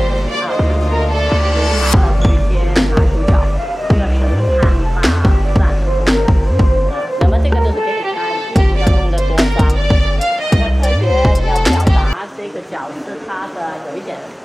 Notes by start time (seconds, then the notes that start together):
Already playing: G1 A#2 A#3 G4 C5
0.28 D3 F4 D5
0.48 C5 D#5
0.59 D2
0.90 A#4
1.11 A4 D5, reverse cymbal
1.32 D2
1.42 G4
1.52 A4
1.73 C2
1.94 G1 G4, kick, impact
2.14 D5
2.25 G1, kick
2.55 C5
2.75 A#4, snare, clap
2.97 G1, kick
3.18 D5
3.28 G1, kick
3.59 F5
3.80 D#5
3.90 C2, kick
4.21 D5
4.32 A2
4.42 C5
4.47 C2
4.63 F1, kick
4.83 A4
5.04 F2, snare, clap
5.25 G1 G4, kick
5.46 D5
5.56 G1, kick
5.87 C5
6.07 A#4, snare, clap
6.28 G1, kick
6.49 G2 C5
6.59 G1, kick
6.91 D5
7.11 C5
7.21 D2, kick
7.52 A#4, cross-stick
7.73 A4
8.04 G4
8.14 A4
8.56 G1 G4, kick, closed hi-hat
8.76 D5
8.87 G1, kick, closed hi-hat
9.18 C5, closed hi-hat
9.38 A#4, snare, clap, closed hi-hat
9.59 G1, kick, closed hi-hat
9.70 closed hi-hat
9.80 D5
9.90 G1, kick
10.21 F5, closed hi-hat
10.42 D#5
10.52 C2, kick, closed hi-hat
10.83 D5, closed hi-hat
10.94 A2
11.04 C5
11.09 C2
11.25 F1, kick
11.35 closed hi-hat
11.45 A4
11.56 closed hi-hat
11.66 F2, snare, clap, closed hi-hat
11.73 closed hi-hat
11.80 closed hi-hat
11.87 G1 G4, kick, closed hi-hat, swell
12.08 D5